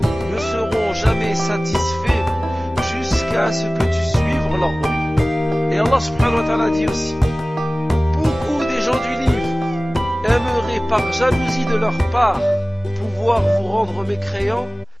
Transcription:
Already playing: D#4 G4
0.02 E2 E3 G3 C4 G4, cajon bass
0.21 cajon slap
0.38 D4 E5, cajon slap
0.71 E3 G3 C4 G4 F5, cajon slap
0.89 cajon slap
1.05 E3 G3 C4 E4 G4 G5, cajon bass
1.24 cajon slap
1.39 G4, cajon slap
1.58 cajon slap
1.73 E2 G3 C4 G4 B5, cajon slap
2.07 E2 E3 G3 C4 G4 A5, cajon bass, cajon slap
2.27 cajon slap
2.43 E4, cajon slap
2.76 E3 G3 C4 G4 G5, cajon slap
3.11 E3 G3 C4 E4 G4 E5, cajon bass, cajon slap
3.31 cajon slap
3.46 G4, cajon slap
3.80 E2 G3 C4 G4 E5, cajon slap
3.98 cajon slap
4.14 D#2 D#3 G3 A#3 D#4 G4 D#5, cajon bass
4.32 cajon slap
4.49 D#4 A#5, cajon slap
4.83 D#3 A#3 D#4 G4 G5, cajon slap
5.01 cajon slap
5.17 D#3 A#3 D#4 G4 F5, cajon bass
5.52 G4, cajon slap
5.69 cajon slap
5.85 D#2 A#3 D#4 G4, cajon slap
6.19 D#2 D#3 G3 A#3 D#4 G4 D#5, cajon bass
6.37 cajon slap
6.54 D#4, cajon slap
6.87 D#3 A#3 D#4 G4, cajon slap
7.04 cajon slap
7.22 D#3 A#3 D#4 G4, cajon bass
7.39 cajon slap
7.56 G4, cajon slap
7.74 cajon slap
7.90 D#2 A#3 D#4 G4, cajon slap
8.24 E2 E3 G3 C4 G4, cajon bass
8.42 cajon slap
8.59 E4 E5, cajon slap
8.92 E3 G3 C4 G4 F5, cajon slap
9.10 cajon slap
9.26 E3 G3 C4 E4 G4 G5, cajon bass
9.44 cajon slap
9.62 G4
9.76 F5, cajon slap
9.95 E2 G3 C4 G4 B5, cajon slap
10.28 E2 E3 G3 C4 G4 A5, cajon bass
10.48 cajon slap
10.64 E4
10.96 E3 G3 C4 G4 G5, cajon slap
11.16 cajon slap
11.31 E3 G3 C4 E4 G4 G5, cajon bass, cajon slap
11.48 cajon slap
11.67 G4
11.84 cajon slap
11.99 E2 G3 C4 G4, cajon slap
12.18 cajon slap
12.34 G2 D3 G3 B3 D4 G4
12.51 G3 B3 D4 G4
12.85 G3 B3 D4 G4
13.02 G3 B3 D4 G4
13.36 G2 D3 G3 B3 D4 G4
13.54 G3 B3 D4 G4
13.88 G3 B3 D4 G4
14.05 G3 B3 D4 G4
14.40 G2 D3 G3 B3 D4 G4
14.57 G3 B3 D4 G4

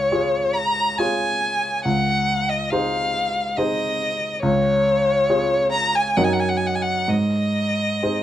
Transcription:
Already playing: C#2 C#5
0.12 F4 G#4 C#5
0.53 A#5
0.98 F4 G#4 C#5 G#5
1.85 C#2 F#5
2.49 D#5
2.71 D#4 G#4 C5 F5
3.57 D#4 G#4 C5 D#5
4.42 C#2 C#5
5.30 F4 G#4 C#5
5.72 A#5
5.95 G#5
6.16 F#2 D#4 A#4 D#5 F#5
6.24 G#5
6.33 F#5
6.40 G#5
6.49 F#5
6.57 G#5
6.67 F#5
6.75 G#5
6.82 F#5
7.08 G#2 D#5
8.03 D#4 G#4 C5

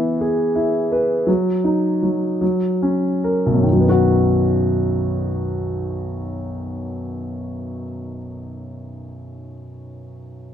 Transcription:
Already playing: E3 B3 E4
0.21 G#4
0.55 E4
0.92 B4
1.27 F#3
1.64 D#4
2.03 F#3
2.41 F#3
2.82 C#4
3.24 A#4
3.46 B1
3.54 F#2
3.63 D#3
3.72 F#3
3.80 B3
3.89 F#4

